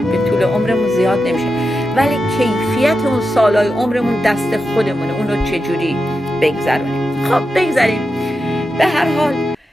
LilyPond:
<<
  \new Staff \with { instrumentName = "Violin" } { \time 3/4 \key cis \phrygian \tempo 4 = 95 b'4 b'4 gis'4 | a'2~ a'8 r8 | gis'8 gis'8 gis'8 gis'8 gis'8 gis'8 | gis'8 gis'8 gis'8 gis'8 gis'8 gis'8 |
gis'8 gis'8 gis'8 gis'8 gis'8 gis'8 | }
  \new Staff \with { instrumentName = "Viola" } { \time 3/4 \key cis \phrygian e'4 fis'4 e'8 e'8 | fis'2~ fis'8 r8 | eis'8 eis'8 eis'8 eis'8 eis'8 eis'8 | eis'8 eis'8 eis'8 eis'8 eis'8 eis'8 |
e'8 e'8 e'8 e'8 e'8 e'8 | }
  \new Staff \with { instrumentName = "Ambient pad" } { \time 3/4 \key cis \phrygian <b e' gis'>2. | <cis' fis' a'>2. | <cis' eis' gis'>2.~ | <cis' eis' gis'>2. |
<b e' gis'>2. | }
  \new Staff \with { instrumentName = "Felt piano" } { \time 3/4 \key cis \phrygian \tuplet 3/2 { b,,8 b,8 e'8 b,8 gis'8 b,8 e'8 d'8 e'8 } | \tuplet 3/2 { a,,8 a,8 fis'8 a,8 a'8 a,8 fis'8 e'8 fis'8 } | \tuplet 3/2 { fis,8 cis'8 eis'8 cis8 cis'8 eis'8 cis8 cis'8 eis'8 } | \tuplet 3/2 { fis,8 cis'8 eis'8 cis8 cis'8 eis'8 cis4 eis'8 } |
\tuplet 3/2 { fis,8 b8 e'8 e8 b8 e'8 e8 b8 e'8 } | }
  \new Staff \with { instrumentName = "Cello" } { \clef bass \time 3/4 \key cis \phrygian gis,8 cis8 b,2 | a,2~ a,8 r8 | cis8 cis8 cis8 cis8 cis8 cis8 | cis8 cis8 cis8 cis8 cis8 cis8 |
b,8 b,8 b,8 b,8 b,8 b,8 | }
>>